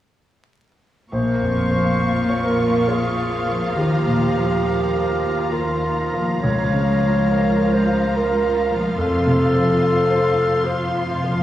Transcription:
1.12 A#1 A#2 F3 F4 C5 F5 C#6
1.34 A#3
1.42 F2
1.56 F3
1.71 F3
1.78 F4
2.00 C#4 F4
2.22 F4
2.30 C#5
2.44 A#4 F5
2.59 F4
2.65 F4
2.87 G#4 C#5
3.09 F4
3.17 F4
3.32 A#3
3.47 F3
3.54 F3
3.75 D#2 D#3 G4 A#5
3.98 D#4
4.06 A#2
4.20 F3
4.35 F3
4.43 F4
4.66 F4 A#4
4.87 F4
4.94 A#4
5.09 F5
5.23 F4
5.31 F4
5.52 F4 A#4
5.75 F4
5.82 F4
5.98 D#4
6.13 F3
6.21 F3
6.42 C#2 C#3 F3 F4 C#5 F5
6.66 C#4
6.74 C#3
6.87 F3
7.02 F3
7.09 F4
7.30 F4 A#4
7.51 F4
7.58 A#4
7.72 C5 F5
7.87 F4
7.93 F4
8.13 A#4
8.35 F4
8.42 F4
8.55 C#4
8.71 F3
8.77 F3
8.97 F2 A4 C6
9.18 C3
9.26 C3
9.39 F3
9.54 F3
9.61 F4
9.81 F4 C5
10.03 F4
10.10 C5
10.23 F5
10.38 F4
10.45 F4
10.65 F4 C5
10.89 F4
10.94 F4
11.11 C3
11.24 F3
11.33 F3

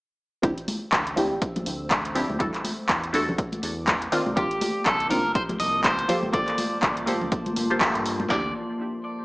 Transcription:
0.42 D2 F3 C4 D4 E4 G4 C5 E6, kick, closed hi-hat
0.58 closed hi-hat
0.68 open hi-hat, high conga
0.93 D2, kick, clap, closed hi-hat
1.07 closed hi-hat
1.16 F3 C4 D4 E4 G4, open hi-hat, high conga
1.31 A1
1.42 kick, closed hi-hat
1.56 closed hi-hat, high conga, low conga
1.66 D2, open hi-hat
1.90 kick, clap, closed hi-hat, high conga
2.05 closed hi-hat
2.15 F3 C4 D4 E4 G4, open hi-hat, low conga
2.29 D2, high conga
2.39 E2 G3 D4 E4 F#4 A4 F#5 D6, kick, closed hi-hat
2.54 clap, closed hi-hat
2.64 open hi-hat, high conga
2.89 E2, kick, clap, closed hi-hat
3.04 closed hi-hat
3.13 G3 D4 E4 F#4 A4, open hi-hat, high conga
3.28 B1, low conga
3.38 kick, closed hi-hat
3.52 closed hi-hat, high conga
3.63 E2, open hi-hat
3.88 kick, clap, closed hi-hat, high conga
4.02 closed hi-hat
4.12 D#3 A#3 C4 D4 F4, open hi-hat
4.26 C2, high conga
4.36 C2 D#3 A#3 C4 D4 F4 G4, kick, closed hi-hat
4.51 closed hi-hat
4.61 open hi-hat, high conga
4.86 C2 A4, kick, clap, closed hi-hat
5.00 closed hi-hat
5.09 D#3 A#3 C4 D4 F4 A#4, open hi-hat, high conga
5.25 G1
5.35 C5, kick, closed hi-hat
5.49 closed hi-hat, high conga, low conga
5.60 C2 D#5, open hi-hat
5.84 C5, kick, clap, closed hi-hat, high conga
5.99 closed hi-hat
6.08 A#3 F4 G4 A4 C5 A5 C6, open hi-hat, low conga
6.23 G1, high conga
6.32 G1 A#3 F4 G4 A4 C5 D5, kick, closed hi-hat
6.48 clap, closed hi-hat
6.58 open hi-hat, high conga
6.83 G1, kick, clap, closed hi-hat
6.97 closed hi-hat
7.06 A#3 F4 G4 A4 C5, open hi-hat, high conga
7.21 D2, low conga
7.32 kick, closed hi-hat
7.46 closed hi-hat, high conga
7.56 G1, open hi-hat
7.70 A#3 F4 G4 A4 C5, closed hi-hat
7.81 A#3 F4 G4 A4 E5, kick, clap, closed hi-hat, high conga
7.95 G2, closed hi-hat
8.06 open hi-hat
8.20 high conga
8.29 D2 F3 C4 D4 E4 G4 D5, kick, snare, clap

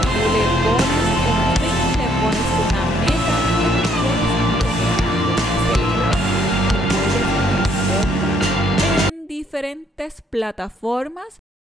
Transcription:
Already playing: F4 C5 A5
0.02 F1 F2 C3 F3 A3 C4 F4 D6, kick, open hi-hat
0.06 C5
0.40 F1 F3 A3 C4 F4
0.78 F1 F3 A3 C4 F4 A4, snare, open hi-hat
1.15 F1 F3 A3 C4 F4
1.54 F1 F2 C3 F3 A3 C4 F4, kick, open hi-hat
1.93 C2 F3 A3 C4 F4, kick
2.31 F1 F3 A3 C4 F4, snare, open hi-hat
2.69 F1 F3 A3 C4 F4, kick
3.06 A#1 A#2 D3 F3 A#3 D4 F4 A#4 E5, kick, open hi-hat
3.10 F4
3.44 A#1 A#3 D4 F4
3.83 A#1 D3 A#3 D4 F4 D5, snare, open hi-hat
4.21 A#1 A#3 D4 F4
4.60 A#1 A#2 D3 A#3 D4 F4 D5, kick, open hi-hat
4.98 F2 A#3 D4 F4, kick
5.35 A#1 D3 A#3 D4 F4, snare, open hi-hat
5.73 A#1 A#3 D4 F4 E5, kick
6.11 G1 G2 D3 G3 A#3 D4 G4 A#4 F5 G5, kick, open hi-hat
6.49 G1 G3 A#3 D4 G4
6.70 kick
6.87 G1 G3 A#3 D4 G4, snare, open hi-hat
7.08 snare
7.26 G1 G3 A#3 D4 G4
7.64 G1 G2 D3 G3 A#3 D4 G4, kick, open hi-hat
8.03 D2 G3 A#3 D4 G4, kick
8.41 G1 G3 A#3 D4 G4 F5, snare
8.78 G1 G3 A#3 D4 G4, snare
8.98 snare

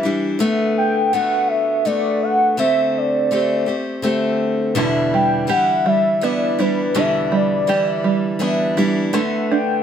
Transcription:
0.03 E3 G3 D4 E4
0.39 D3 A3 B3
0.78 G5
1.13 D3 A3 B3 F#4 F#5
1.48 E5
1.85 D3 A3 B3 F#4 D5
2.23 F#5
2.57 D3 A3 C4 G4 E5
2.98 D5
3.31 D3 A3 C4 G4
3.66 A3 C4 G4
4.02 D3 A3 C4 G4
4.75 E2 B2 D3 E3 G3 D4 E4
5.14 G3 G5
5.47 E3 G3 D4 E4 G4 F#5
5.86 G3 E5
6.21 E3 G3 B3 D4 E4 D5
6.58 E3 G3 D4 E4 B4
6.94 E2 B2 D3 E3 G3 D4 E4 E5
7.32 G3 D5
7.67 E3 G3 D4 E4 G4
8.04 G3
8.39 E3 G3 B3 D4 E4
8.77 E3 G3 D4 E4
9.13 D3 A3 B3
9.51 D4 G5

